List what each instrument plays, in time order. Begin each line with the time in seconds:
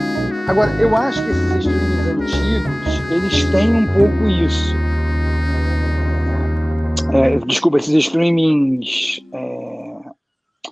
Already playing: fm electric piano G#3 C#4 D#4 F4 F#4 F5, tonewheel organ G#3 B3 D#4, muted trumpet G#4
0.15 analog synth bass B1, clean electric guitar D#4
0.29 muted trumpet F#4, muted clean electric guitar stroke, muted conga
0.47 analog synth bass G#1, cajon bass, muted conga
0.63 analog synth bass G#1, clean electric guitar C#4, cajon bass
0.83 clean electric guitar C#4, high conga
0.96 muted trumpet F#4, cajon slap, muted conga
1.16 clean electric guitar D#4, cajon slap, muted conga, high conga, low conga
1.29 analog synth bass F2, fm electric piano G#3 C#4 D#4 F#4, muted clean electric guitar stroke, high conga
1.49 clean electric guitar F#4, high conga
1.63 analog synth bass E2, tonewheel organ G#3 B3 E4, fm electric piano G#3 C#4 D4 F#4, muted trumpet G#4, muted conga
1.98 clean electric guitar D4
2.17 analog synth bass C#2, fm electric piano G#3 C#4 D4 G#4, muted trumpet A#4
2.30 analog synth bass C#2, clean electric guitar C#4, cajon slap, muted conga
2.51 muted conga, high conga
2.65 muted trumpet G#4, muted clean electric guitar stroke, cajon bass, low conga
2.86 analog synth bass D2, clean electric guitar D#4
2.99 muted clean electric guitar stroke, cajon bass, muted conga
3.18 analog synth bass E2, muted conga
3.31 analog synth bass E2, fm electric piano G#3 C#4 D4 G#4, clean electric guitar D4, cajon bass
3.52 clean electric guitar D4, high conga
3.65 cajon slap, muted conga
3.68 cajon slap
3.86 analog synth bass F#2, muted conga, high conga, low conga
3.95 fm electric piano G3 C4
4.00 analog synth bass D#2, tonewheel organ C#3 D#3 F4 G4 C5, fm electric piano C#4, clean electric guitar D#4, muted trumpet D#4, cajon bass, high conga
4.05 fm electric piano F4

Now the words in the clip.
Agora, eu acho que esses streamings antigos, eles têm um pouco isso. É, é, desculpa, esses streamings. É,